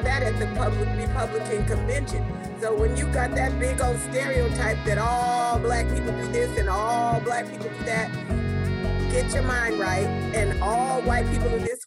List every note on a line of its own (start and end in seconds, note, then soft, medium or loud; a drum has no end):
0.00 0.44 G#1 medium
0.00 2.76 B2 medium
0.00 0.50 G#3 medium
0.00 2.76 G#3 medium
0.00 2.75 F#4 medium
0.00 0.51 G#4 medium
0.00 0.59 G#4 loud
0.00 0.51 A#4 medium
0.00 0.52 B4 medium
0.00 8.32 C#5 medium
0.00 0.52 F#5 medium
0.00 8.32 A#5 medium
0.00 kick loud
0.00 shaker soft
0.36 high bongo medium
0.36 shaker medium
0.52 0.96 G#1 medium
0.52 1.69 G#3 medium
0.52 1.70 G#4 medium
0.52 1.71 A#4 medium
0.52 shaker medium
0.56 1.07 F#4 loud
0.56 1.72 B4 medium
0.56 1.73 F#5 medium
0.56 low woodblock medium
0.72 cross-stick medium
0.72 shaker soft
1.06 1.18 G#1 medium
1.06 2.41 D#4 medium
1.06 kick medium
1.06 shaker medium
1.25 shaker soft
1.40 low woodblock medium
1.40 shaker soft
1.59 2.00 G#1 medium
1.59 low conga medium
1.73 1.89 G#3 medium
1.73 1.89 G#4 medium
1.73 1.90 A#4 medium
1.73 1.90 B4 medium
1.73 1.91 G#5 loud
1.73 kick loud
1.73 high bongo medium
1.73 shaker medium
1.94 shaker medium
2.09 2.21 G#1 medium
2.09 cross-stick loud
2.09 shaker soft
2.29 high conga medium
2.44 high conga medium
2.44 shaker medium
2.62 high bongo soft
2.62 shaker medium
2.77 3.20 C#2 medium
2.77 5.53 B3 medium
2.77 3.26 C#4 medium
2.77 5.53 E4 medium
2.77 3.44 F#4 medium
2.77 3.27 G#4 medium
2.77 3.27 B4 medium
2.77 3.28 D#5 medium
2.77 3.28 E5 loud
2.77 kick loud
2.77 shaker soft
2.81 5.53 C#3 medium
3.13 high bongo medium
3.13 shaker medium
3.28 4.47 B3 medium
3.28 4.45 C#4 medium
3.28 4.46 G#4 medium
3.32 3.72 C#2 medium
3.32 4.48 D#5 medium
3.32 4.49 E5 medium
3.32 low woodblock medium
3.32 shaker medium
3.47 4.17 G#4 medium
3.47 cross-stick medium
3.47 shaker soft
3.82 3.93 C#2 medium
3.82 kick loud
3.82 shaker medium
4.01 shaker soft
4.15 4.70 A#4 loud
4.15 shaker soft
4.35 4.75 C#2 medium
4.35 low conga medium
4.49 4.65 C#4 medium
4.49 4.65 G#4 medium
4.49 4.66 B4 medium
4.49 4.66 D#5 medium
4.49 4.66 E5 loud
4.49 kick loud
4.49 shaker medium
4.68 5.17 G#4 loud
4.68 high bongo medium
4.68 shaker medium
4.85 4.97 C#2 medium
4.85 cross-stick medium
4.85 shaker medium
5.04 kick medium
5.04 high conga medium
5.18 5.51 B4 loud
5.18 high conga medium
5.18 shaker medium
5.38 low woodblock medium
5.38 shaker medium
5.52 5.96 B1 loud
5.52 8.28 B2 medium
5.52 8.28 G#3 medium
5.52 6.02 B3 medium
5.52 8.28 D#4 medium
5.52 6.03 F#4 medium
5.52 6.03 G#4 medium
5.52 7.57 B4 loud
5.52 6.03 C#5 medium
5.52 6.04 D#5 loud
5.52 kick loud
5.52 shaker soft
5.89 high bongo medium
5.89 shaker medium
6.03 6.48 B1 medium
6.03 7.21 B3 medium
6.03 7.22 F#4 medium
6.03 7.23 G#4 medium
6.07 7.24 C#5 medium
6.07 7.24 G#5 medium
6.07 low woodblock medium
6.07 shaker medium
6.23 cross-stick medium
6.23 shaker soft
6.57 6.69 B1 medium
6.57 kick loud
6.57 shaker medium
6.76 shaker medium
6.92 low woodblock medium
6.92 shaker soft
7.12 low conga medium
7.26 high bongo medium
7.26 shaker medium
7.46 shaker medium
7.61 8.21 F#4 loud
7.61 cross-stick loud
7.61 shaker medium
7.80 high tom medium
7.80 high bongo medium
7.80 high conga medium
7.96 mid tom medium
7.96 high conga soft
7.96 shaker medium
8.14 mid tom medium
8.14 high bongo soft
8.14 shaker medium
8.25 8.78 F#3 medium
8.25 8.78 F#4 medium
8.25 8.33 A#4 medium
8.30 8.72 F#1 loud
8.30 11.67 E3 medium
8.30 8.63 A#3 medium
8.30 11.67 A#3 medium
8.30 11.67 F#4 medium
8.30 8.79 G#4 medium
8.30 8.68 G#4 loud
8.30 8.79 A#4 medium
8.30 8.80 E5 loud
8.30 kick loud
8.30 closed hi-hat medium
8.30 low woodblock medium
8.30 shaker medium
8.48 shaker soft
8.65 9.69 A#4 loud
8.65 shaker medium
8.79 9.24 F#1 medium
8.79 9.97 F#3 medium
8.79 9.98 F#4 medium
8.79 9.99 G#4 medium
8.84 10.00 A#4 medium
8.84 10.01 G#5 medium
8.84 closed hi-hat medium
8.84 low woodblock medium
8.84 shaker soft
8.99 9.31 C#4 medium
8.99 cross-stick loud
8.99 closed hi-hat medium
8.99 shaker medium
9.18 shaker medium
9.33 9.45 F#1 medium
9.33 low woodblock medium
9.33 shaker medium
9.52 kick medium
9.52 closed hi-hat medium
9.52 shaker soft
9.68 9.89 E4 loud
9.68 10.07 D#5 loud
9.68 closed hi-hat medium
9.68 shaker medium
9.86 10.27 F#1 medium
9.86 low woodblock medium
9.86 shaker medium
10.01 10.16 F#3 loud
10.01 10.17 F#4 medium
10.01 10.34 F#4 loud
10.01 10.17 G#4 medium
10.01 10.18 A#4 medium
10.01 10.18 F#5 loud
10.01 shaker medium
10.05 10.75 C#5 loud
10.21 closed hi-hat medium
10.21 shaker medium
10.36 10.48 F#1 medium
10.36 cross-stick loud
10.36 closed hi-hat medium
10.36 low woodblock medium
10.36 shaker medium
10.56 kick loud
10.56 shaker medium
10.71 11.67 A#4 loud
10.71 shaker medium
10.89 closed hi-hat medium
10.89 low woodblock medium
10.89 shaker soft
11.04 11.48 F#1 medium
11.04 11.54 F#3 medium
11.04 11.39 A#3 medium
11.04 11.54 F#4 medium
11.04 11.54 G#4 medium
11.04 11.55 A#4 medium
11.04 11.55 E5 loud
11.04 kick loud
11.04 closed hi-hat medium
11.04 shaker medium
11.25 shaker medium
11.40 low woodblock medium
11.40 shaker medium
11.55 11.67 F#1 medium
11.55 11.67 F#3 medium
11.55 11.67 F#4 medium
11.59 11.67 G#4 medium
11.59 11.67 A#4 medium
11.59 11.67 G#5 medium
11.59 closed hi-hat medium
11.59 shaker medium